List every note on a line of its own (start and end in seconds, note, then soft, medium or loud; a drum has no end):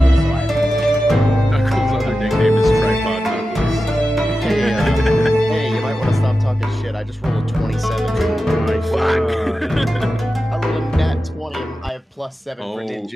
0.00 0.16 C2 loud
0.00 0.49 E3 medium
0.00 0.49 E4 medium
0.00 0.34 E5 medium
0.00 darbuka ka soft
0.18 1.07 A1 medium
0.18 darbuka dum medium
0.33 0.52 E5 medium
0.33 darbuka ka soft
0.49 1.11 D3 medium
0.49 0.56 D4 medium
0.49 1.13 D5 medium
0.49 darbuka ka soft
0.57 0.61 D4 medium
0.63 0.70 D4 medium
0.63 darbuka ka soft
0.71 0.77 D4 medium
0.78 0.86 D4 medium
0.88 0.93 D4 medium
0.94 1.02 D4 medium
1.09 2.29 G#1 loud
1.09 1.71 C3 medium
1.09 1.70 C4 medium
1.09 1.72 C5 medium
1.09 frame drum loud
1.09 darbuka dum medium
1.71 2.05 C3 medium
1.71 2.00 C4 medium
1.71 2.36 C5 medium
1.71 darbuka tek medium
1.71 frame drum medium
2.00 2.36 G#3 medium
2.00 2.30 G#4 medium
2.00 darbuka ka soft
2.18 darbuka ka soft
2.31 2.62 A1 loud
2.31 3.59 A3 medium
2.31 3.20 A4 medium
2.31 3.28 A5 medium
2.31 frame drum medium
2.31 darbuka dum medium
2.50 darbuka ka soft
2.64 2.94 A1 loud
2.64 darbuka dum medium
2.64 frame drum medium
2.79 darbuka ka soft
2.95 darbuka ka soft
3.10 darbuka ka soft
3.25 3.55 F4 medium
3.25 3.34 F5 medium
3.25 darbuka tek medium
3.25 frame drum medium
3.33 3.42 E5 medium
3.41 3.57 F5 medium
3.55 4.76 A1 medium
3.55 3.87 E3 medium
3.55 3.87 E4 medium
3.55 4.17 E5 medium
3.55 darbuka dum medium
3.55 frame drum medium
3.86 4.19 D3 medium
3.86 4.19 D4 medium
4.17 4.50 E3 medium
4.17 4.41 E4 medium
4.17 4.43 E5 medium
4.17 darbuka tek medium
4.17 frame drum medium
4.41 4.49 F4 medium
4.41 4.50 A5 medium
4.48 4.82 G#3 medium
4.48 4.80 G#4 medium
4.48 4.80 G#5 medium
4.64 darbuka ka soft
4.79 5.09 C2 loud
4.79 4.94 A3 medium
4.79 4.86 A4 medium
4.79 4.93 A5 medium
4.79 darbuka dum loud
4.79 frame drum medium
4.87 4.93 G#4 medium
4.94 6.60 A3 medium
4.94 6.61 A4 medium
4.94 6.60 A5 medium
4.94 darbuka ka soft
5.09 5.99 A1 medium
5.09 darbuka dum medium
5.09 frame drum medium
5.26 darbuka ka soft
5.41 darbuka ka soft
5.56 darbuka ka soft
5.72 frame drum medium
6.02 7.22 G#1 loud
6.02 darbuka dum medium
6.02 frame drum medium
6.18 darbuka ka soft
6.63 darbuka tek medium
6.63 frame drum medium
6.95 darbuka ka soft
7.09 darbuka ka soft
7.24 7.54 A1 loud
7.24 darbuka dum medium
7.24 frame drum medium
7.39 darbuka ka soft
7.55 8.14 A1 medium
7.55 darbuka dum medium
7.55 frame drum medium
7.71 7.82 B3 medium
7.71 darbuka ka soft
7.83 7.90 A3 medium
7.83 darbuka ka soft
7.91 7.94 A3 medium
7.98 8.07 B3 medium
7.98 darbuka ka soft
8.08 8.18 A3 medium
8.17 8.47 E2 loud
8.17 8.35 G#3 medium
8.17 frame drum medium
8.38 8.50 A3 medium
8.47 9.68 E2 loud
8.47 8.66 G#3 medium
8.47 darbuka dum medium
8.47 frame drum medium
8.67 9.49 A3 medium
9.08 darbuka tek medium
9.08 frame drum medium
9.40 darbuka ka soft
9.55 darbuka ka soft
9.70 10.90 A1 loud
9.70 darbuka dum medium
9.70 frame drum medium
9.86 9.99 F4 medium
9.86 darbuka ka soft
10.00 10.18 E4 medium
10.00 frame drum medium
10.16 10.34 B3 medium
10.16 darbuka ka soft
10.33 11.58 C4 medium
10.33 darbuka ka soft
10.48 darbuka ka soft
10.62 darbuka tek medium
10.62 frame drum medium
10.93 11.82 E2 medium
10.93 frame drum medium
10.93 darbuka dum medium
11.54 darbuka tek medium
11.54 frame drum medium
11.85 11.89 A1 medium
11.85 darbuka ka soft